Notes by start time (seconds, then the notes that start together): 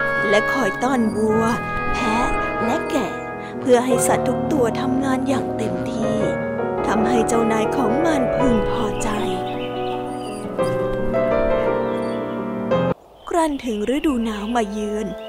Already playing: C#2 A#3 C#4 D#4 G#4 A#4 C#5
0.18 G#4
0.39 D#4
0.62 C#4
0.85 A#3
1.07 G#2
1.29 E1 E2 G#4
1.55 G#3
1.79 B3
2.01 D#4
2.19 E4 G#4
2.43 D#4
2.63 E4 G#4 A#4
2.86 D#4
3.08 B3
3.31 G#3
3.53 B2
3.73 G#3
3.90 D#1 D#2 F#4 C5
4.13 A#3
4.32 C4
4.52 D#4
4.71 F#4
4.92 D#4
5.12 C4
5.30 F#4
5.49 D#4
5.67 C4
5.85 A#3
6.02 A#2 C5 D#5
6.20 D#1 D#2 A#4 C#5
6.42 G#3
6.58 B3 F#4 A#4
6.78 D4 E4 G#4
6.98 D4 E4 F#4
7.17 D4
7.33 B3 E4 G#4
7.52 E4
7.64 F#4 A#4
7.70 D4
7.78 B4
7.88 B3 C#5
8.00 D5
8.05 G#3 E5
8.18 D5
8.24 D3 C#5
8.40 B1 G#4 B4
8.62 G#3
8.80 B3
8.98 D4
9.17 F#4
9.36 D4
9.54 B3
9.74 F#4
9.92 D4
10.08 B3
10.26 G#3
10.44 F#2
10.59 B1 G4 C5
10.79 G3
10.97 A#3
11.14 D4 C5 E5
11.31 E4 A#4 D5
11.50 D4 A4 C5
11.66 A#3 G4 A#4
11.85 E4
12.04 D4
12.20 A#3
12.38 G3
12.56 A#2
12.71 F1 F2 G#4 C5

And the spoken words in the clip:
และคอยต้อนวัวแพะและแกะเพื่อให้สัตว์ทุกตัวทำงานอย่างเต็มที่ทำให้เจ้านายของมันพึงพอใจครั้นถึงฤดูหนาวมาเยือน